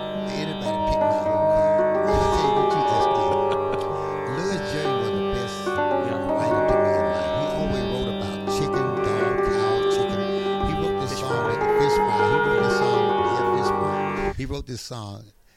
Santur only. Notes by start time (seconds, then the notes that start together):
Already playing: D#4 F#4 G#4
0.65 D#4
1.01 D4
1.26 D#4
1.78 F#4
1.95 G4
2.08 G#4
2.21 G4
2.32 F#4
2.44 G#4
2.56 G4
2.66 G#5 A#5
2.71 F#4 G5
2.78 D#5 F#5
2.85 D5
2.89 A#4 C#5
2.96 G#4
3.00 G4
4.85 G4
5.66 F#4
5.78 D4
5.91 C#4
6.29 D#4
6.51 F#4
6.69 G4
8.47 G4
8.74 F#4
8.97 G4
9.21 F#4
9.38 G4
9.48 G4
9.55 G4
9.62 G4
9.70 G4
9.79 G4
9.86 G4
9.93 G4
9.99 G4
10.09 G4
10.15 G4
10.22 G4
10.29 G4
10.38 G4
10.46 G4
10.53 G4
10.60 G4
11.30 A#4
11.45 A#4
11.61 G#4
11.69 G#4
11.76 G#4
11.84 G#4
11.92 G#4
11.99 G#4
12.08 G#4
12.19 A#4
12.33 A#4
12.45 G#4
12.57 G4
12.70 F#4
12.81 G#4
12.93 G4
13.09 F#4
13.18 F#4
13.24 F#4
13.31 F#4
13.39 F#4
13.47 F#4
13.53 F#4
13.65 G4
13.73 G4
13.81 G4
13.89 G4
13.95 G4
14.04 G4
14.09 G4
14.17 G4
14.25 G4